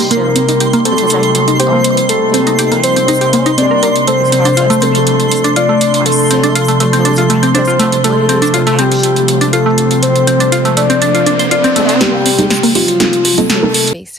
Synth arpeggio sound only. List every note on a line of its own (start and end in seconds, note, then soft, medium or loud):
0.11 0.22 A#3 medium
0.36 0.47 C4 medium
0.49 0.56 D#4 medium
0.60 0.68 G4 medium
0.73 0.80 A#3 loud
0.85 0.93 C4 medium
1.48 1.55 D#4 medium
1.60 1.67 G4 medium
1.72 1.83 A#3 medium
2.34 2.42 C4 medium
2.47 2.54 D#4 medium
2.59 2.63 G4 medium
2.72 2.82 A#3 medium
2.96 3.07 C4 medium
3.08 3.16 D#4 medium
3.21 3.32 G4 medium
3.33 3.38 A#3 medium
3.46 3.53 D#4 loud
3.58 3.69 C4 medium
3.71 3.78 A#4 medium
3.83 3.87 A#4 medium
4.07 4.19 A3 medium
4.32 4.44 C4 medium
4.45 4.52 D4 medium
4.57 4.65 F4 medium
4.70 4.77 A3 loud
4.82 4.89 C4 medium
5.44 5.51 D4 medium
5.56 5.64 F4 medium
5.69 5.80 A3 medium
6.31 6.38 C4 medium
6.43 6.51 D4 medium
6.55 6.60 F4 medium
6.68 6.79 A3 medium
6.80 6.88 A3 medium
6.93 7.04 C4 medium
7.05 7.13 D4 medium
7.18 7.28 F4 medium
7.30 7.37 A3 medium
7.43 7.50 C4 medium
7.54 7.62 D4 medium
7.68 7.78 F4 medium
7.79 7.91 A3 loud
8.04 8.16 A3 medium
8.29 8.40 C4 medium
8.42 8.49 D4 medium
8.54 8.61 F4 medium
8.67 8.74 A3 loud
8.79 8.86 C4 medium
9.41 9.48 D4 medium
9.53 9.61 F4 medium
9.66 9.76 A3 medium
10.27 10.35 C4 medium
10.40 10.47 D4 medium
10.52 10.57 F4 medium
10.65 10.76 A3 medium
10.77 10.85 A3 medium
10.90 11.00 C4 medium
11.02 11.09 D4 medium
11.15 11.25 F4 medium
11.26 11.31 D4 medium
11.39 11.50 C5 medium
11.51 11.56 F4 medium
11.64 11.68 C4 loud
11.76 11.84 A3 medium
12.01 12.12 A#3 medium
12.26 12.37 C4 medium
12.38 12.46 D#4 medium
12.50 12.58 G4 medium
12.63 12.70 A#3 loud
12.75 12.83 C4 medium
13.38 13.45 D#4 medium
13.50 13.57 G4 medium
13.62 13.73 A#3 medium